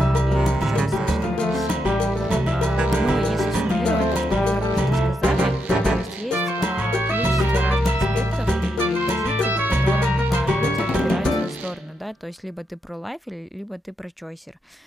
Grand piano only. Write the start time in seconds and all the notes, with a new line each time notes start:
0.00 E4 E5 E6
0.31 A#3 A#4 A#5
0.61 E4 E5 E6
0.92 G3 G4 G5
1.23 F3 F4 F5
1.38 F3 F4 F5
1.54 C4 C5 C6
1.85 G3 G4 G5
2.15 A3 A4 A5
2.47 E4 E5 E6
2.77 A#3 A#4 A#5
3.09 E4 E5 E6
3.39 G3 G4 G5
3.70 F3 F4 F5
3.85 F3 F4 F5
4.00 C4 C5 C6
4.31 G3 G4 G5
4.61 A3 A4 A5
4.92 E4 E5 E6
5.23 G4 A#4 C5
5.38 G4 A#4 C5
5.70 G4 A4 C#5
5.86 G4 A4 C#5
6.32 F3 F4 F5
6.63 A3 A4 A5
6.93 G4 G5 G6
7.09 E4 E5 E6
7.40 G3 G4 G5
7.71 A#3 A#4 A#5
8.01 G3 G4 G5
8.32 E4 E5 E6
8.48 G4 G5 G6
8.78 F3 F4 F5
9.09 A3 A4 A5
9.40 G4 G5 G6
9.56 E4 E5 E6
9.87 G3 G4 G5
10.18 A#3 A#4 A#5
10.48 G3 G4 G5
10.79 E4 E5 E6
10.94 G4 G5 G6
11.25 D3 A3 C4 D4 F4 A4